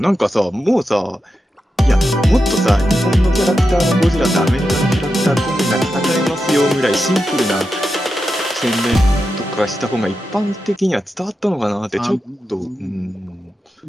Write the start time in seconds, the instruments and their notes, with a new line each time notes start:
1.79 analog synth pad G3 B3 D4, synth arpeggio sound G3, synth bell G4 G5, supersaw synth B4 D5, digital synth lead D6, kick, snare, closed hi-hat, riser
1.90 analog synth bass G1, synth arpeggio sound F#3, supersaw synth G4, digital synth lead G5, closed hi-hat
2.01 analog synth bass G1, supersaw synth G4, synth arpeggio sound G4, digital synth lead G5, open hi-hat, mid tom
2.12 analog synth bass G1, synth arpeggio sound G3, supersaw synth G4 B4, digital synth lead B5, closed hi-hat
2.23 synth arpeggio sound F#3, synth bell E4 E5, digital synth lead G5, kick, snare, closed hi-hat
2.35 analog synth bass G2, supersaw synth G4, synth arpeggio sound G4, digital synth lead G5, closed hi-hat
2.46 analog synth bass G1, synth arpeggio sound G3, supersaw synth G4, digital synth lead G5, open hi-hat
2.57 analog synth bass G1, synth arpeggio sound F#3, supersaw synth G4 B4, digital synth lead B5, closed hi-hat
2.68 synth arpeggio sound G4, kick, snare, closed hi-hat
2.79 analog synth bass G1, synth arpeggio sound G3, closed hi-hat
2.91 analog synth bass G1, synth arpeggio sound F#3, synth bell E4 E5, open hi-hat, mid tom
3.02 analog synth bass G1, synth arpeggio sound G4, closed hi-hat
3.13 synth arpeggio sound G3, kick, snare, closed hi-hat
3.24 analog synth bass G1, synth arpeggio sound F#3, closed hi-hat
3.35 analog synth bass D1, synth arpeggio sound G4, open hi-hat
3.47 analog synth bass G1, synth arpeggio sound G3, closed hi-hat
3.58 analog synth pad E3, synth arpeggio sound F#3, synth bell F#4 F#5, supersaw synth G4 E5, digital synth lead E6, kick, snare, closed hi-hat
3.69 analog synth bass E1, supersaw synth E4, synth arpeggio sound G4, digital synth lead E5, closed hi-hat
3.80 analog synth bass E1, synth arpeggio sound G3, supersaw synth E4, digital synth lead E5, open hi-hat, mid tom
3.91 analog synth bass E1, synth arpeggio sound F#3, supersaw synth B4 D5, digital synth lead D6
4.03 supersaw synth E4, synth arpeggio sound G4, digital synth lead E5, kick, snare, closed hi-hat
4.14 analog synth bass E2, synth arpeggio sound G3, supersaw synth E4, digital synth lead E5, closed hi-hat
4.25 analog synth bass E1, synth arpeggio sound F#3, supersaw synth E4, digital synth lead E5, open hi-hat
4.36 analog synth bass E1, supersaw synth G4 B4, synth arpeggio sound G4, digital synth lead B5, closed hi-hat
4.47 synth arpeggio sound G3, kick, snare, closed hi-hat
4.59 analog synth bass E1, synth arpeggio sound F#3, closed hi-hat
4.70 analog synth bass E1, synth arpeggio sound G4, kick, open hi-hat
4.81 analog synth bass E1, synth arpeggio sound G3, closed hi-hat, mid tom
4.92 synth arpeggio sound F#3, kick, snare, closed hi-hat
5.03 analog synth bass E1, synth arpeggio sound G4, closed hi-hat
5.14 analog synth bass D1, synth arpeggio sound G3, open hi-hat
5.26 analog synth bass E1, synth arpeggio sound F#3, closed hi-hat, mid tom
5.37 analog synth pad C3 C4 E4, synth arpeggio sound G4, synth bell C5 C6, supersaw synth E5 G5, digital synth lead G6, kick, snare, closed hi-hat
5.48 analog synth bass C2, synth arpeggio sound G3, supersaw synth C5, digital synth lead C6, closed hi-hat
5.59 analog synth bass C2, synth arpeggio sound F#3, supersaw synth C5, digital synth lead C6, snare, open hi-hat, mid tom
5.70 analog synth bass C2, synth arpeggio sound G4, supersaw synth E5 G5, digital synth lead G6, closed hi-hat
5.82 synth arpeggio sound G3, synth bell A4 A5, supersaw synth C5, digital synth lead C6, kick, snare, closed hi-hat
5.93 analog synth bass G1, synth arpeggio sound F#3, supersaw synth C5, digital synth lead C6, closed hi-hat
6.04 analog synth bass C2, synth arpeggio sound G4, supersaw synth C5, digital synth lead C6, snare, open hi-hat
6.15 analog synth bass C2, synth arpeggio sound G3, supersaw synth C5 E5, digital synth lead E6, closed hi-hat
6.27 synth arpeggio sound F#3, kick, snare, closed hi-hat
6.38 analog synth bass C2, synth arpeggio sound G4, closed hi-hat
6.49 analog synth bass C2, synth arpeggio sound G3, synth bell G4 G5, snare, open hi-hat, mid tom
6.60 analog synth bass C2, synth arpeggio sound F#3, closed hi-hat
6.71 synth arpeggio sound G4, kick, snare, closed hi-hat
6.82 analog synth bass C2, synth arpeggio sound G3, closed hi-hat
6.94 analog synth bass G1, synth arpeggio sound F#3, snare, open hi-hat
7.05 analog synth bass C2, synth arpeggio sound G4, closed hi-hat
7.16 analog synth pad D3 D4 A4, synth arpeggio sound G3, synth bell F#4 F#5, supersaw synth F#5 A5, digital synth lead A6, kick, snare, closed hi-hat
7.27 analog synth bass D2, synth arpeggio sound F#3, supersaw synth D5, digital synth lead D6, snare, closed hi-hat
7.38 analog synth bass D2, synth arpeggio sound G4, supersaw synth D5, digital synth lead D6, snare, open hi-hat, mid tom
7.50 analog synth bass D2, synth arpeggio sound G3, supersaw synth D5 F#5, digital synth lead F#6, snare
7.61 synth arpeggio sound F#3, supersaw synth D5, digital synth lead D6, kick, snare, closed hi-hat
7.72 synth arpeggio sound G4, supersaw synth D5, digital synth lead D6, snare, closed hi-hat
7.83 analog synth bass D2, synth arpeggio sound G3, supersaw synth D5, digital synth lead D6, snare, open hi-hat
7.94 analog synth bass D2, synth arpeggio sound F#3, supersaw synth C5 E5, digital synth lead E6, snare, closed hi-hat
8.06 synth arpeggio sound G4, kick, snare, closed hi-hat
8.11 snare
8.17 analog synth bass D2, synth arpeggio sound G3, snare, closed hi-hat
8.22 snare
8.28 analog synth bass D2, synth arpeggio sound G3, kick, snare, open hi-hat
8.34 snare
8.39 analog synth bass D2, synth arpeggio sound D4, snare, closed hi-hat, mid tom
8.45 snare
8.50 synth arpeggio sound G3, kick, snare, closed hi-hat
8.56 snare
8.62 analog synth bass D2, synth arpeggio sound G4, snare, closed hi-hat
8.67 snare
8.73 analog synth bass D2, synth arpeggio sound C4, snare, open hi-hat
8.78 snare
8.84 analog synth bass D2, synth arpeggio sound D3, snare, mid tom
8.90 snare
8.95 analog synth bass G1, synth arpeggio sound G3, analog synth pad G3 G4 B4 D5, supersaw synth D5, synth bell G5, digital synth lead D6, kick, snare, clap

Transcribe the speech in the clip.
なんかさ、もうさ、いや、もっとさ、日本のキャラクターのゴジラとアメリカのキャラクターコングが戦いますよぐらいシンプルな宣伝とかした方が一般的には伝わったのかなって、ちょっと、あうん。